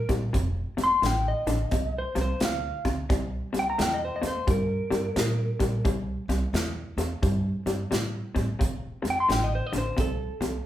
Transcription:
0.09 A#2 C3 G3, kick, snare, closed hi-hat
0.33 F1 F2 C3, kick, closed hi-hat
0.77 F1 F2 C3, snare, closed hi-hat
0.84 C6
1.02 A1 F2 D3, snare, closed hi-hat
1.06 G5
1.28 D#5
1.46 A1 F2 D3, snare, closed hi-hat
1.71 C2 F2 C3, kick, closed hi-hat
1.98 C5
2.15 C2 F2 C3, snare, closed hi-hat
2.21 C5
2.40 D2 F2 C3, snare, closed hi-hat
2.45 F5
2.85 D2 F2 C3, kick, snare, closed hi-hat
3.10 C2 C3 G3, kick, snare, closed hi-hat
3.53 C2 C3 G3, snare, closed hi-hat
3.59 G5
3.70 A#5
3.78 E2 C3 A3 G5, snare, closed hi-hat
3.94 D#5
4.05 C5
4.16 D#5
4.22 E2 C3 A3, snare, closed hi-hat
4.27 C5
4.47 G2 C3 G3 A#4, kick, closed hi-hat
4.91 G2 C3 G3, snare, closed hi-hat
5.16 A#2 C3 G3, snare, closed hi-hat
5.60 A#2 C3 G3, kick, snare, closed hi-hat
5.85 C2 C3 G3, kick, closed hi-hat
6.28 C2 C3 G3, snare, closed hi-hat
6.53 E2 C3 A3, snare, closed hi-hat
6.97 E2 C3 A3, snare, closed hi-hat
7.23 G2 C3 G3, kick, closed hi-hat
7.66 G2 C3 G3, snare, closed hi-hat
7.91 A2 C3 G3, snare, closed hi-hat
8.35 A2 C3 G3, kick, snare, closed hi-hat
8.59 F1 F2 C3, kick, closed hi-hat
9.02 F1 F2 C3, snare, closed hi-hat
9.10 G5
9.20 C6
9.29 A1 F2 D3 G5, snare, closed hi-hat
9.44 D#5
9.55 C5
9.67 D#5
9.72 A1 F2 D3, snare, closed hi-hat
9.78 C5
9.97 C2 F2 C3 A4, kick, closed hi-hat
10.41 C2 F2 C3, snare, closed hi-hat

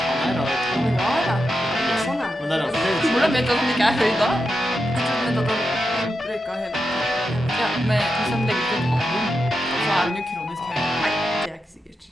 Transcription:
Already playing: E2
0.00 B2 E3 E5
0.24 E2 B2
0.47 B2 F#3 B3 G#5
0.72 E2 B2 F5
0.98 E2 B2 E3 E5
1.22 E2 B2 D5
1.48 F2 C3 F3 E5
1.73 A2 E3 A3 F5
1.98 E5
2.23 D5
2.74 E2 B2 E3 E5
2.99 B2 F#3 B3
3.25 E2 B2
3.49 G#2 D#3 G#3
3.76 E2 B2
3.99 E2 B2 E3 E5
4.24 E2 B2
4.46 B2 F#3 G#5
4.51 B3
4.73 E2 B2 F5
4.97 E2 B2 E3 E5
5.21 E2 B2 D5
5.48 F2 C3 F3 E5
5.72 A2 E3 A3 F5
5.96 E5
6.21 E5
6.74 E2 B2 E3 D5
7.01 B2 F#3 B3
7.25 E2 B2
7.49 G#2 D#3 G#3
7.75 E2 B2
8.00 E2 B2 E3 G#5
8.26 E2 B2
8.50 B2 F#3 B3 B5
8.76 E2 B2 A5
9.00 E2 B2 E3 G#5
9.27 E2 B2 F5
9.51 F2 C3 F3
9.76 A2 E3 A3
9.99 G#5
10.48 B5
10.72 A5
10.76 E2 B2 E3
10.96 G#5
11.01 G#2 D#3 G#3
11.23 F5

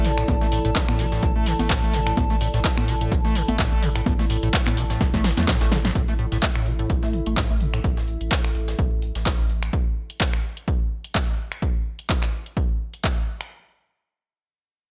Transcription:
Already playing: A1 E3 A3 E4 A4 D5 A5
0.05 B2, closed hi-hat, open hi-hat, shaker
0.18 A2, finger snap, closed hi-hat, shaker
0.28 A1 A2, kick, closed hi-hat, high conga, shaker
0.41 A3, snare
0.52 A2, closed hi-hat, open hi-hat, shaker
0.65 A1 A2, closed hi-hat, shaker
0.75 A3, kick, snare, clap, closed hi-hat, shaker
0.88 A2, finger snap, closed hi-hat, high conga, shaker
0.99 A1 B2, closed hi-hat, open hi-hat, shaker
1.12 A2, snare, closed hi-hat, shaker
1.23 A1 B2, kick, closed hi-hat, shaker
1.36 A3
1.46 D3, closed hi-hat, open hi-hat, shaker
1.59 A1 A3, snare, closed hi-hat, high conga, shaker
1.70 A2, kick, snare, clap, closed hi-hat, open hi-hat, shaker
1.83 A1 A3, shaker
1.93 B2, closed hi-hat, open hi-hat, shaker
2.07 A2, finger snap, closed hi-hat, shaker
2.17 A1 A2, kick, closed hi-hat, high conga, shaker
2.30 A3, snare
2.41 A2, closed hi-hat, open hi-hat, shaker
2.54 A1 A2, snare, closed hi-hat, shaker
2.64 A3, kick, snare, clap, closed hi-hat, shaker
2.78 A2, finger snap, high conga, shaker
2.88 A1 B2, closed hi-hat, open hi-hat, shaker
3.01 A2, closed hi-hat, shaker
3.12 A1 B2, kick, closed hi-hat, shaker
3.25 A3, snare
3.35 D3, closed hi-hat, open hi-hat, shaker
3.48 A1 A3, closed hi-hat, high conga, shaker
3.59 A2, kick, snare, clap, closed hi-hat, shaker
3.72 A1 A3, shaker
3.83 B2, closed hi-hat, open hi-hat, shaker
3.96 A2, finger snap, closed hi-hat, shaker
4.06 A1 A2, kick, closed hi-hat, high conga, shaker
4.19 A3, snare, shaker
4.30 A2, closed hi-hat, open hi-hat, shaker
4.43 A1 A2, closed hi-hat, shaker
4.53 A3, kick, snare, clap, closed hi-hat, shaker
4.66 A2, finger snap, clap, closed hi-hat, high conga, shaker
4.77 A1 B2, closed hi-hat, open hi-hat, shaker
4.90 A2, snare, closed hi-hat, shaker
5.01 A1 B2, kick, snare, closed hi-hat, shaker
5.14 A3, kick, snare, shaker
5.24 D3, snare, closed hi-hat, open hi-hat, shaker
5.37 E2 A3, snare, closed hi-hat, high conga, shaker
5.48 A2, kick, snare, clap, closed hi-hat, shaker
5.61 A1 A3, snare, closed hi-hat, shaker
5.72 B2, snare, closed hi-hat, open hi-hat, shaker
5.85 A2, snare, closed hi-hat, shaker
5.95 A1 A2 E4, kick, closed hi-hat
6.08 A3, snare
6.19 A2, closed hi-hat
6.32 A1 A2, snare, closed hi-hat
6.36 A4 E5
6.42 A3, kick, snare, clap, closed hi-hat
6.56 A2, finger snap
6.66 A1 B2, closed hi-hat
6.79 A2, closed hi-hat
6.90 A1 B2, kick, closed hi-hat
7.03 A3, snare
7.13 D3, closed hi-hat
7.26 A1 A3, closed hi-hat
7.37 A2, kick, snare, clap, closed hi-hat
7.50 A1 A3
7.61 B2, closed hi-hat
7.74 A2, finger snap, closed hi-hat
7.84 A1, kick, closed hi-hat
7.97 snare
8.08 closed hi-hat
8.21 A1, closed hi-hat
8.31 kick, snare, clap, closed hi-hat
8.44 finger snap, closed hi-hat
8.55 A1, closed hi-hat
8.68 snare, closed hi-hat
8.79 A1, kick, closed hi-hat
9.02 closed hi-hat
9.15 A1, snare, closed hi-hat
9.26 kick, snare, clap, closed hi-hat, open hi-hat
9.39 A1
9.50 closed hi-hat
9.63 finger snap, closed hi-hat
9.73 kick, closed hi-hat
10.10 closed hi-hat
10.20 kick, clap, closed hi-hat
10.34 finger snap
10.57 closed hi-hat
10.68 kick, closed hi-hat
11.04 closed hi-hat
11.15 kick, clap, closed hi-hat
11.52 finger snap, closed hi-hat
11.62 kick, closed hi-hat
11.99 closed hi-hat
12.10 kick, clap, closed hi-hat
12.23 finger snap, clap
12.46 closed hi-hat
12.57 kick, closed hi-hat
12.94 closed hi-hat
13.04 kick, clap, closed hi-hat
13.41 finger snap, closed hi-hat

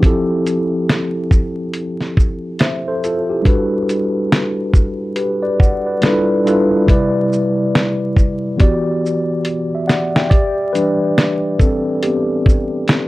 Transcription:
0.02 F3 C4 E4 G4, kick, closed hi-hat
0.06 A4
0.47 closed hi-hat, shaker
0.89 snare, closed hi-hat
1.31 kick, shaker
1.74 closed hi-hat
2.01 snare
2.17 kick, shaker
2.59 C5 E5, snare, closed hi-hat
2.88 A4 C5
3.04 F4 A4, closed hi-hat, shaker
3.29 E4 G4
3.42 G3 D4 F#4 A4, kick, closed hi-hat
3.47 B4
3.89 closed hi-hat, shaker
4.32 snare, closed hi-hat
4.74 kick, shaker
5.16 G4 B4, closed hi-hat
5.42 B4 D5
5.60 D5 F#5, kick, shaker
5.86 B4 D5
6.01 G3 D4 E4 F4 A4, snare, closed hi-hat
6.06 B4
6.44 G3 D4 E4 F4 A4, closed hi-hat, shaker
6.48 B4
6.86 C3 G3 E4 B4, kick, closed hi-hat
6.91 D5
7.33 shaker
7.75 snare, closed hi-hat
8.16 kick, shaker
8.57 E3 B3 F#4 G4, kick, closed hi-hat
8.61 D5
9.06 shaker
9.45 closed hi-hat
9.75 E5
9.87 D5 F#5, snare, closed hi-hat, shaker
10.16 E5 G5, snare
10.30 G4 D5, kick, closed hi-hat
10.73 E3 G3 D4 B4, closed hi-hat, shaker
11.18 snare, closed hi-hat
11.59 C4 A4, kick, shaker
12.03 B3 G4, closed hi-hat
12.46 kick, shaker
12.88 snare, closed hi-hat

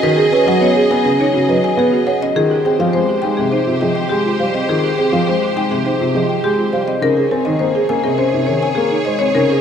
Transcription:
Already playing: G#4 D#5
0.03 D#3 F#4 B4
0.17 G#4
0.32 C#4 B4 G#5
0.46 F#3 F#4 F#5
0.61 B3 C#4 C#5
0.76 G#4
0.90 B3 G#5
1.05 C#3 G#4 B4
1.20 D#4 C#5
1.34 C#3 F#4
1.49 F#3 B4 D#5
1.64 G#5
1.77 B3 G#4 B4
1.92 F#4
2.07 C#5 F#5
2.22 C#4 D#5
2.36 D#3 F4 G4 G#4 C5
2.51 G4
2.65 C4 G#4 G5
2.79 F3 F4 F5
2.93 G#3 C4 C5
3.09 G4
3.22 G#3 D#4 G5
3.37 C3 G4 G#4
3.52 D#4 C5
3.67 C3 F4
3.81 F3 G#4 D#5
3.95 G5
4.09 G#3 G4 G#4
4.25 F4
4.40 G3 C5 F5
4.54 C4 D#5
4.69 D#3 F4 G#4
4.84 G4
4.98 C4 G#4 G5
5.12 F3 F4 F5
5.27 G#3 C4 C5
5.42 G4
5.56 G#3 D#4 G5
5.71 C3 G4 G#4
5.85 D#4 C5
6.00 C3 F4
6.14 F3 G#4 D#5
6.29 G5
6.43 G#3 G4 G#4
6.58 F4
6.73 G3 C5 F5
6.87 C4 D#5
7.01 C#3 D#4 G#4 A#4 C#5
7.17 G#4
7.31 C4 A#4 G#5
7.45 D#3 D#4 D#5
7.59 A#3 C4 C5
7.75 G#4
7.89 A#3 C#4 G#5
8.04 C3 G#4 A#4
8.18 C#4 C5
8.33 C3 D#4
8.47 D#3 A#4 C#5
8.63 G#5
8.75 A#3 G#4 A#4
8.92 D#4
9.05 G#3 C5 D#5
9.19 C4 C#5
9.35 C#3 D#4 A#4
9.50 G#4

